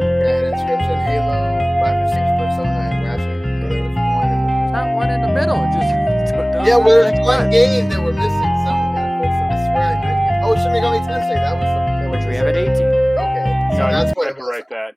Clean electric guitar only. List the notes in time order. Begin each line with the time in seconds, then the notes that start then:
Already playing: C4
0.01 F3
0.28 C4
0.54 D#4
0.67 F4
0.79 G#4
1.07 C4
1.33 F4
1.60 G#4
1.85 F4
2.12 F3
2.39 C4
2.65 F4
2.92 G#4
3.18 C4
3.44 F4
3.71 G#4
3.97 F4
4.23 C3
4.48 C4
4.75 D#4
5.01 G4
5.28 G3
5.54 D#4
5.81 G4
6.07 D#4
6.33 C3
6.60 C4
6.85 D#4
7.13 G4
7.38 G3
7.65 D#4
7.91 G4
8.17 D#4
8.43 F3
8.70 C4
8.97 F4
9.23 G#4
9.51 C4
9.76 F4
10.03 G#4
10.28 F4
10.56 F3
10.83 C4
11.08 D#4
11.22 F4
11.36 G#4
11.62 C4
11.87 F4
12.13 G#4
12.40 D#4
12.54 F4
12.67 C3
12.93 C4
13.19 D#4
13.46 G4
13.72 G3
13.98 D#4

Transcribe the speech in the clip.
Okay, I had Inscryption, Halo, Life is Strange, Persona, and Ratchet. So there was one in the. There's not one in the middle. It just those yeah, well, there's one five, game that we're missing somewhere. Gotta put some. I swear I mentioned. Oh, Shin Megami Tensei. That was the. that which we have at eighteen. Okay, so no, that's you what have it to write that.